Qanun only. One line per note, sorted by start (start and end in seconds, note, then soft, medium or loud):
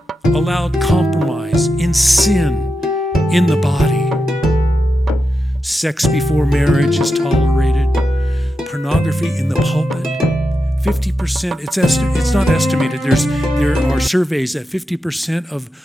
0.00 0.14 D4 medium
0.25 0.96 F4 medium
0.74 1.99 G4 medium
0.90 1.60 E4 medium
1.54 2.89 F4 medium
2.18 2.83 G4 medium
2.83 3.80 G4 medium
3.15 3.48 A4 medium
3.48 4.43 A4 medium
3.80 5.05 G4 medium
4.28 5.38 B4 medium
4.43 5.60 A4 medium
6.04 7.30 G4 medium
6.52 7.69 A4 medium
6.67 6.74 F4 medium
6.74 6.82 F4 medium
6.82 6.87 F4 medium
6.88 6.96 F4 medium
6.96 7.04 F4 medium
7.05 7.12 F4 soft
7.12 7.19 F4 medium
7.20 8.54 F4 medium
7.31 8.56 G4 medium
7.95 8.59 B4 medium
8.59 8.97 B4 medium
8.91 9.55 C5 medium
9.23 10.20 D5 medium
9.55 10.61 C5 medium
10.05 10.97 E5 medium
10.20 11.18 D5 medium
11.83 12.21 C5 medium
12.15 12.41 B4 medium
12.41 12.53 B4 medium
12.47 13.43 C5 medium
13.11 14.07 D5 medium
13.43 13.75 C5 medium
13.75 13.81 C5 medium
13.82 13.89 C5 medium
13.90 13.97 C5 medium
13.97 14.05 C5 medium